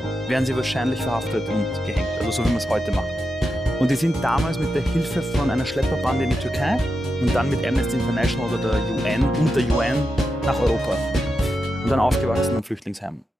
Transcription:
Already playing: lead electric guitar C5
0.03 picked electric bass G#1, upright piano G#2 C4 D#4 G#4 A#4
0.26 upright piano C4 D#4 G#4 A#4
0.39 picked electric bass G#1
0.50 picked electric bass G#1, upright piano C4 D#4 G#4 C5
0.75 picked electric bass G#1, upright piano C4 D#4 G#4 A#4
0.99 picked electric bass G#1, upright piano C4 D#4 G#4 A#4
1.22 picked electric bass G#1, upright piano C4 D#4 G#4 C5
1.27 lead electric guitar A#4
1.47 picked electric bass G#1, upright piano C4 D#4 G#4 C5, lead electric guitar C5
1.71 picked electric bass F#1, upright piano C4 D#4 G#4 A#4
1.95 picked electric bass F1, upright piano D#4 F4 G#4 C5, kick, crash
1.99 lead electric guitar D#5
2.19 picked electric bass F1, upright piano D#4 F4 G#4 C5, lead electric guitar F5, closed hi-hat, floor tom
2.43 picked electric bass F1, upright piano D#4 F4 G#4 C5, lead electric guitar D#5, kick, snare, closed hi-hat
2.68 picked electric bass F1, upright piano D#4 F4 G#4 C5, closed hi-hat
2.92 picked electric bass F1, upright piano D#4 F4 G#4 C5, lead electric guitar D#5, kick, closed hi-hat
3.17 picked electric bass F1, upright piano D#4 F4 G#4 C5, closed hi-hat
3.42 picked electric bass F1, upright piano D#4 F4 G#4 C5, kick, snare, closed hi-hat
3.54 floor tom
3.65 picked electric bass A#1, upright piano A#2 D4 F4 G#4 A#4, kick, closed hi-hat, floor tom
3.90 lead electric guitar A#4, closed hi-hat
4.13 picked electric bass A#1, upright piano D4 F4 G#4 A#4, closed hi-hat, floor tom
4.38 picked electric bass A#1, upright piano D4 F4 G#4 A#4, kick, snare, closed hi-hat
4.62 picked electric bass A#1, upright piano D4 F4 G#4 A#4, closed hi-hat, floor tom
4.74 snare
4.85 picked electric bass A#1, upright piano D4 F4 G#4 A#4, kick, closed hi-hat
5.10 picked electric bass A#1, upright piano D4 F4 G#4 A#4, lead electric guitar A#4, closed hi-hat
5.34 picked electric bass A#1, upright piano D4 F4 G#4 A#4, lead electric guitar C5, kick, snare, closed hi-hat
5.46 floor tom
5.58 picked electric bass F1, upright piano D4 F4 G#4 A#4, closed hi-hat, floor tom
5.82 picked electric bass F#1, analog synth pad C#3 F#3 A#3 D#4, upright piano C#4 D#4 F#4 A#4, lead electric guitar D#5, kick, closed hi-hat
6.06 picked electric bass F#1, upright piano C#4 D#4 F#4 A#4, lead electric guitar F5, closed hi-hat, floor tom
6.31 picked electric bass F#1, upright piano C#4 D#4 F#4 C#5, lead electric guitar D#5, kick, snare, closed hi-hat
6.55 picked electric bass F#1, upright piano C#4 D#4 F#4 A#4, closed hi-hat, floor tom
6.79 picked electric bass F#1, upright piano C#4 D#4 F#4 A#4, lead electric guitar A#4, kick, closed hi-hat
7.04 picked electric bass F#1, upright piano C#4 D#4 F#4 A#4, closed hi-hat
7.27 picked electric bass F#1, upright piano C#4 D#4 F#4 A#4, lead electric guitar A#4, kick, snare, closed hi-hat
7.39 floor tom
7.51 picked electric bass G#1, upright piano C#4 D#4 F#4 A#4, closed hi-hat, floor tom
7.75 picked electric bass A#1, upright piano A#2 A#3 C4 F4 A#4, analog synth pad C3 F3 F4, lead electric guitar C5, kick, closed hi-hat
7.99 picked electric bass A#1, upright piano A#3 C4 F4 C5, closed hi-hat, floor tom
8.23 picked electric bass A#1, upright piano A#3 C4 F4 A#4, kick, snare, closed hi-hat
8.48 picked electric bass A#1, upright piano A#3 C4 F4 A#4, closed hi-hat
8.60 snare
8.72 picked electric bass A#1, upright piano A#3 C4 F4 A#4, kick, snare
8.97 picked electric bass A#1, upright piano A#3 C4 F4 A#4, snare
9.09 snare
9.21 picked electric bass A#1, upright piano A#3 C4 F4 C5, kick
9.34 snare
9.45 picked electric bass C2, upright piano A#3 C4 F4 A#4, snare
9.58 snare
9.70 picked electric bass C#2, analog synth pad C#3 D#3 G#3 D#4, upright piano C#3 C#4 D#4 G#4 C#5, kick, crash
9.94 picked electric bass C#2, upright piano C#4 D#4 G#4 C#5, floor tom, hi-hat pedal, open hi-hat
10.18 picked electric bass C#2, upright piano C#4 D#4 G#4 C5, kick, snare, hi-hat pedal, open hi-hat
10.42 picked electric bass C2, upright piano C#4 D#4 G#4 C#5, lead electric guitar C#5, floor tom, hi-hat pedal, open hi-hat
10.55 snare
10.66 picked electric bass C#2, upright piano C#4 D#4 G#4 D#5, lead electric guitar D#5, kick, hi-hat pedal, open hi-hat
10.79 open hi-hat
10.89 picked electric bass C2, upright piano C#4 D#4 G#4 C#5, lead electric guitar D#5, hi-hat pedal, open hi-hat
11.02 hi-hat pedal
11.14 picked electric bass C#2, upright piano C#4 D#4 G#4 C#5, kick, snare, hi-hat pedal, open hi-hat
11.18 lead electric guitar C#5
11.27 floor tom
11.38 picked electric bass F#1, analog synth pad F#3 A3 F#4, upright piano C#4 F#4 A4 C#5, kick, floor tom, hi-hat pedal, open hi-hat
11.43 lead electric guitar A4
11.63 hi-hat pedal, open hi-hat
11.87 picked electric bass F#1, upright piano C#4 F#4 A4 C5, floor tom, hi-hat pedal, open hi-hat
12.11 picked electric bass F#1, upright piano C#4 F#4 A4 C#5, kick, snare, hi-hat pedal, open hi-hat
12.35 picked electric bass F#1, upright piano C#4 F#4 A4 C#5, floor tom, hi-hat pedal, open hi-hat
12.48 snare

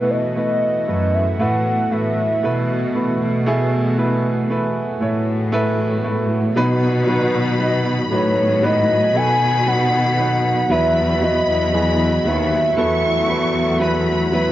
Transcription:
Already playing: cello section B2, grand piano B2 A3 E4 B4, analog synth pad E3 A3 B3 F#4, soft synth lead B4
0.10 soft synth lead D#5
0.36 grand piano A3 E4 B4
0.87 cello section F#2, grand piano A3 E4 B4
1.14 soft synth lead E5
1.39 cello section A2, grand piano A3 E4 B4, soft synth lead F#5
1.91 cello section A2, grand piano A3 E4 B4, soft synth lead E5
2.43 cello section B2, grand piano B2 A3 E4 B4
2.95 grand piano A3 E4 B4
3.20 cello section B2
3.46 grand piano A3 E4 G#4
3.97 grand piano A3 E4 B4
4.50 grand piano A3 E4 B4
5.01 cello section A2, grand piano A3 E4 C#5
5.52 grand piano A3 E4 B4
6.04 grand piano A3 E4 B4
6.56 grand piano B2 F#3 B3 D#4 B4, cello section B2, analog synth pad D#3 F#3 B3 F#4, violin section B5
7.07 grand piano F#3 B3 D#4 B4
7.59 grand piano F#3 B3 D#4 B4, soft synth lead D#5
8.11 cello section A2, grand piano F#3 B3 D#4 B4, soft synth lead C#5
8.62 grand piano F#3 B3 D#4 B4, soft synth lead D#5, analog synth pad G#5, violin section B5
9.15 cello section B2, grand piano F#3 B3 D#4 A4, soft synth lead G#5
9.66 grand piano F#3 B3 D#4 B4, soft synth lead F#5
10.18 grand piano F#3 B3 D#4 B4, soft synth lead F#5
10.70 cello section E2, grand piano F#3 B3 E4 B4, analog synth pad B3 E4 F#4, soft synth lead E5, violin section B5
11.21 grand piano F#3 B3 E4 B4, soft synth lead D#5
11.48 cello section E2
11.73 grand piano F#3 B3 E4 G#4
12.25 cello section D#2, grand piano F#3 B3 E4 B4, soft synth lead E5
12.77 cello section E2, grand piano F#3 B3 E4 A4, analog synth pad A3, violin section C#6
13.28 grand piano F#3 B3 E4 B4
13.80 grand piano F#3 B3 E4 B4, violin section B5
14.32 grand piano F#3 B3 E4 B4

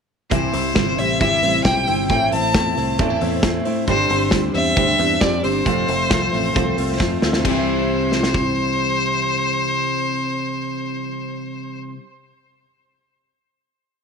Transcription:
0.30 fingered electric bass C2, steel-string acoustic guitar C3 E3 G3 C4 E4 C5, violin C5, kick, closed hi-hat
0.53 fingered electric bass C2, steel-string acoustic guitar G3 C4 E4 C5, open hi-hat
0.74 fingered electric bass G1, steel-string acoustic guitar G3 C4 E4 C5, kick, snare, closed hi-hat
0.97 fingered electric bass A1, steel-string acoustic guitar G3 C4 E4 C5, violin E5, open hi-hat
1.19 fingered electric bass G1, steel-string acoustic guitar C3 E3 G3 C4 E4 C5, violin E5, kick, closed hi-hat
1.42 fingered electric bass A1, steel-string acoustic guitar G3 C4 E4 C5, open hi-hat
1.65 fingered electric bass B1, steel-string acoustic guitar G3 C4 E4 C5, violin G5, kick, snare, closed hi-hat
1.87 fingered electric bass G1, steel-string acoustic guitar G3 C4 E4 C5, open hi-hat
2.09 fingered electric bass A1, steel-string acoustic guitar A2 E3 A3 C4 E4 C5, violin G5, kick, closed hi-hat
2.32 fingered electric bass A1, steel-string acoustic guitar A3 C4 E4 C5, violin A5, open hi-hat
2.54 fingered electric bass E2, steel-string acoustic guitar A3 C4 E4 C5, kick, snare, closed hi-hat
2.77 fingered electric bass C2, steel-string acoustic guitar A3 C4 E4 C5, open hi-hat
2.99 fingered electric bass E2, steel-string acoustic guitar A2 E3 A3 C4 E4 C5, clean electric guitar D4, kick, closed hi-hat
3.10 clean electric guitar E4
3.21 fingered electric bass E2, steel-string acoustic guitar A3 C4 E4 C5, open hi-hat
3.43 steel-string acoustic guitar A3 C4 E4, kick, snare, closed hi-hat
3.47 steel-string acoustic guitar C5
3.65 steel-string acoustic guitar A3 C4 E4 C5, open hi-hat
3.87 fingered electric bass G1, clean electric guitar G2, steel-string acoustic guitar G3 D4 G4 C5, violin C5, kick, closed hi-hat
4.10 fingered electric bass G1, clean electric guitar C4, steel-string acoustic guitar D4 G4 C5, open hi-hat
4.31 fingered electric bass D2, steel-string acoustic guitar G3 D4 G4 C5, kick, snare, closed hi-hat
4.54 fingered electric bass E2, clean electric guitar C4, steel-string acoustic guitar D4 G4 C5, violin E5, open hi-hat
4.76 fingered electric bass D2, steel-string acoustic guitar G3 D4 G4 C5, clean electric guitar C4, kick, closed hi-hat
4.88 clean electric guitar D4
4.98 fingered electric bass E2, clean electric guitar C4, steel-string acoustic guitar D4 G4 C5, open hi-hat
5.21 fingered electric bass F2, steel-string acoustic guitar G3 D4 G4 C5, violin D5, kick, snare, closed hi-hat
5.43 fingered electric bass G1, clean electric guitar C4, steel-string acoustic guitar D4 G4 C5, violin C5, open hi-hat
5.66 fingered electric bass F1, clean electric guitar F2, steel-string acoustic guitar F3 A3 C4 F4 C5, kick, closed hi-hat
5.88 fingered electric bass F1, clean electric guitar A3, steel-string acoustic guitar C4 F4 C5, open hi-hat
6.10 fingered electric bass C2, clean electric guitar F3, steel-string acoustic guitar A3 C4 F4 C5, kick, snare, closed hi-hat
6.32 fingered electric bass A1, clean electric guitar A3, steel-string acoustic guitar C4 F4 C5, open hi-hat
6.54 fingered electric bass C2, steel-string acoustic guitar F3 A3 C4 F4 C5, kick, closed hi-hat
6.77 fingered electric bass C2, clean electric guitar A3, steel-string acoustic guitar C4 F4 C5, open hi-hat
6.99 fingered electric bass F2, clean electric guitar F3, steel-string acoustic guitar A3 C4 F4 C5, kick, snare
7.22 fingered electric bass D2, clean electric guitar A3, steel-string acoustic guitar C4 F4 C5, snare
7.33 snare
7.39 steel-string acoustic guitar C3
7.43 fingered electric bass C2, clean electric guitar C3, steel-string acoustic guitar E3, violin C5, kick, crash
7.48 steel-string acoustic guitar G3 C4
7.54 steel-string acoustic guitar E4 C5
8.12 snare
8.23 snare
8.34 kick

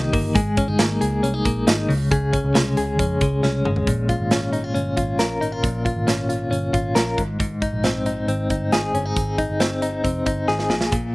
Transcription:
Already playing: clean electric guitar D#3 A#3 D#4 G4
0.13 picked electric bass G1, clean electric guitar A#3, kick, open hi-hat
0.35 picked electric bass G#1, clean electric guitar G#3 G#4, kick, closed hi-hat
0.57 clean electric guitar C#4, kick, closed hi-hat
0.68 picked electric bass G1, clean electric guitar D#4
0.79 picked electric bass G#1, clean electric guitar A#3, snare, closed hi-hat
1.01 picked electric bass C#2, clean electric guitar G#4, closed hi-hat
1.23 picked electric bass C2, clean electric guitar C#4, closed hi-hat
1.34 clean electric guitar D#4
1.45 picked electric bass A#1, clean electric guitar A#3, kick, closed hi-hat
1.67 picked electric bass G#1, clean electric guitar D#4, snare, closed hi-hat
1.89 picked electric bass C#2, clean electric guitar C#3, open hi-hat
2.11 clean electric guitar C#3 G#4, kick, closed hi-hat
2.33 clean electric guitar C#4, kick, closed hi-hat
2.45 picked electric bass C#2
2.54 picked electric bass C2, clean electric guitar G#3, snare, closed hi-hat
2.77 picked electric bass C#2, clean electric guitar G#4, closed hi-hat
2.99 picked electric bass F2, clean electric guitar C#4, kick, closed hi-hat
3.21 picked electric bass C#2, clean electric guitar G#3, kick, closed hi-hat
3.43 picked electric bass C2, clean electric guitar C#4, snare
3.65 picked electric bass G#1, clean electric guitar G#3, mid tom
3.76 floor tom
3.87 picked electric bass A#1, clean electric guitar A#2, kick, closed hi-hat
4.09 clean electric guitar F4, kick, closed hi-hat
4.20 picked electric bass G#1
4.31 clean electric guitar C#4, snare, closed hi-hat
4.53 clean electric guitar D#4, closed hi-hat
4.64 clean electric guitar F4
4.74 picked electric bass G1, clean electric guitar C#4, closed hi-hat
4.97 picked electric bass G#1, clean electric guitar F4, kick, closed hi-hat
5.19 picked electric bass A#1, clean electric guitar A#4, snare, closed hi-hat
5.41 picked electric bass G#1, clean electric guitar D#4, closed hi-hat
5.52 clean electric guitar F4
5.63 picked electric bass A#1, clean electric guitar A#2, kick, closed hi-hat
5.85 clean electric guitar F4, kick, closed hi-hat
5.97 picked electric bass G#1
6.07 clean electric guitar C#4, snare, closed hi-hat
6.29 clean electric guitar F4, closed hi-hat
6.51 picked electric bass G1, clean electric guitar C#4, closed hi-hat
6.73 picked electric bass G#1, clean electric guitar F4, kick, closed hi-hat
6.95 picked electric bass A#1, clean electric guitar A#4, snare, closed hi-hat
7.18 picked electric bass G#1, clean electric guitar G#2, kick, closed hi-hat
7.40 clean electric guitar G#2, kick, closed hi-hat
7.62 clean electric guitar D#4, kick, closed hi-hat
7.72 picked electric bass A#1
7.84 clean electric guitar C4, snare, closed hi-hat
8.06 clean electric guitar D#4, closed hi-hat
8.28 picked electric bass G#1, clean electric guitar C4, closed hi-hat
8.50 picked electric bass G1, clean electric guitar D#4, kick, closed hi-hat
8.72 picked electric bass G#1, clean electric guitar G#4, snare, closed hi-hat
8.95 picked electric bass G1, clean electric guitar C#4, closed hi-hat
9.05 clean electric guitar D#4
9.16 picked electric bass G#1, kick, closed hi-hat
9.38 clean electric guitar D#4, kick, closed hi-hat
9.50 picked electric bass G1
9.60 clean electric guitar C4, snare, closed hi-hat
9.82 clean electric guitar D#4, closed hi-hat
10.04 picked electric bass F1, clean electric guitar C4, kick, closed hi-hat
10.26 picked electric bass G1, clean electric guitar D#4, kick, closed hi-hat
10.48 picked electric bass G#1, clean electric guitar G#4, snare
10.59 snare
10.69 picked electric bass A#1, clean electric guitar A#2, snare
10.81 snare
10.92 clean electric guitar A#2, kick, closed hi-hat

